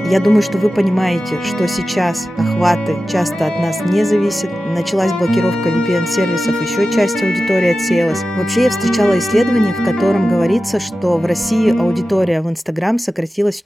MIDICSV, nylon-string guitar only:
0, 0, Header, 1, 2, 480
1, 0, Start_track
1, 0, Tempo, 946372
1, 1202, Time_signature, 3, 2, 24, 8
1, 2159, Tempo, 977199
1, 3119, Tempo, 940439
1, 5519, Tempo, 967742
1, 6215, End_track
2, 0, Start_track
2, 0, Title_t, "Nylon-string guitar"
2, 0, Program_c, 0, 24
2, 0, Note_on_c, 0, 47, 62
2, 0, Note_on_c, 0, 52, 41
2, 0, Note_on_c, 0, 56, 49
2, 71, Note_off_c, 0, 52, 0
2, 120, Note_on_c, 0, 52, 52
2, 194, Note_off_c, 0, 56, 0
2, 245, Note_on_c, 0, 56, 46
2, 314, Note_off_c, 0, 52, 0
2, 366, Note_on_c, 0, 52, 47
2, 437, Note_off_c, 0, 56, 0
2, 493, Note_on_c, 0, 56, 46
2, 557, Note_off_c, 0, 52, 0
2, 611, Note_on_c, 0, 52, 45
2, 680, Note_off_c, 0, 56, 0
2, 734, Note_on_c, 0, 56, 49
2, 798, Note_off_c, 0, 52, 0
2, 844, Note_on_c, 0, 52, 49
2, 919, Note_off_c, 0, 56, 0
2, 962, Note_on_c, 0, 56, 45
2, 1035, Note_off_c, 0, 52, 0
2, 1083, Note_on_c, 0, 52, 44
2, 1154, Note_off_c, 0, 56, 0
2, 1181, Note_off_c, 0, 47, 0
2, 1202, Note_off_c, 0, 52, 0
2, 1202, Note_on_c, 0, 45, 63
2, 1325, Note_on_c, 0, 52, 42
2, 1450, Note_on_c, 0, 55, 49
2, 1516, Note_off_c, 0, 52, 0
2, 1565, Note_on_c, 0, 52, 52
2, 1639, Note_off_c, 0, 55, 0
2, 1683, Note_on_c, 0, 55, 49
2, 1757, Note_off_c, 0, 52, 0
2, 1801, Note_on_c, 0, 52, 50
2, 1875, Note_off_c, 0, 55, 0
2, 1922, Note_on_c, 0, 55, 49
2, 1993, Note_off_c, 0, 52, 0
2, 2044, Note_on_c, 0, 52, 47
2, 2113, Note_off_c, 0, 55, 0
2, 2164, Note_on_c, 0, 55, 50
2, 2232, Note_off_c, 0, 52, 0
2, 2286, Note_on_c, 0, 52, 53
2, 2354, Note_off_c, 0, 55, 0
2, 2411, Note_on_c, 0, 55, 46
2, 2481, Note_off_c, 0, 52, 0
2, 2532, Note_on_c, 0, 52, 44
2, 2605, Note_off_c, 0, 55, 0
2, 2630, Note_off_c, 0, 45, 0
2, 2652, Note_off_c, 0, 52, 0
2, 2657, Note_on_c, 0, 46, 61
2, 2773, Note_on_c, 0, 50, 43
2, 2885, Note_on_c, 0, 58, 51
2, 2958, Note_off_c, 0, 50, 0
2, 3004, Note_on_c, 0, 50, 53
2, 3072, Note_off_c, 0, 58, 0
2, 3119, Note_on_c, 0, 62, 51
2, 3194, Note_off_c, 0, 50, 0
2, 3238, Note_on_c, 0, 58, 48
2, 3313, Note_off_c, 0, 62, 0
2, 3360, Note_on_c, 0, 50, 44
2, 3432, Note_off_c, 0, 58, 0
2, 3483, Note_on_c, 0, 58, 46
2, 3552, Note_off_c, 0, 50, 0
2, 3595, Note_on_c, 0, 62, 53
2, 3672, Note_off_c, 0, 58, 0
2, 3721, Note_on_c, 0, 58, 52
2, 3789, Note_off_c, 0, 62, 0
2, 3843, Note_on_c, 0, 50, 43
2, 3913, Note_off_c, 0, 58, 0
2, 3970, Note_on_c, 0, 58, 47
2, 4036, Note_off_c, 0, 50, 0
2, 4067, Note_off_c, 0, 46, 0
2, 4087, Note_off_c, 0, 58, 0
2, 4088, Note_on_c, 0, 43, 66
2, 4207, Note_on_c, 0, 55, 47
2, 4328, Note_on_c, 0, 50, 45
2, 4400, Note_off_c, 0, 55, 0
2, 4451, Note_on_c, 0, 58, 48
2, 4520, Note_off_c, 0, 50, 0
2, 4578, Note_on_c, 0, 62, 51
2, 4640, Note_off_c, 0, 58, 0
2, 4700, Note_on_c, 0, 58, 45
2, 4762, Note_off_c, 0, 62, 0
2, 4821, Note_on_c, 0, 50, 47
2, 4882, Note_off_c, 0, 58, 0
2, 4935, Note_on_c, 0, 58, 49
2, 5000, Note_off_c, 0, 50, 0
2, 5047, Note_on_c, 0, 62, 52
2, 5117, Note_off_c, 0, 58, 0
2, 5165, Note_on_c, 0, 58, 50
2, 5233, Note_off_c, 0, 62, 0
2, 5287, Note_on_c, 0, 55, 45
2, 5353, Note_off_c, 0, 58, 0
2, 5403, Note_on_c, 0, 50, 39
2, 5475, Note_off_c, 0, 55, 0
2, 5501, Note_off_c, 0, 43, 0
2, 5522, Note_off_c, 0, 50, 0
2, 5522, Note_on_c, 0, 43, 54
2, 5639, Note_on_c, 0, 55, 41
2, 5755, Note_on_c, 0, 52, 46
2, 5829, Note_off_c, 0, 55, 0
2, 5882, Note_on_c, 0, 58, 45
2, 5947, Note_off_c, 0, 52, 0
2, 6003, Note_on_c, 0, 52, 42
2, 6071, Note_off_c, 0, 58, 0
2, 6125, Note_on_c, 0, 55, 37
2, 6194, Note_off_c, 0, 52, 0
2, 6215, Note_off_c, 0, 43, 0
2, 6215, Note_off_c, 0, 55, 0
2, 6215, End_track
0, 0, End_of_file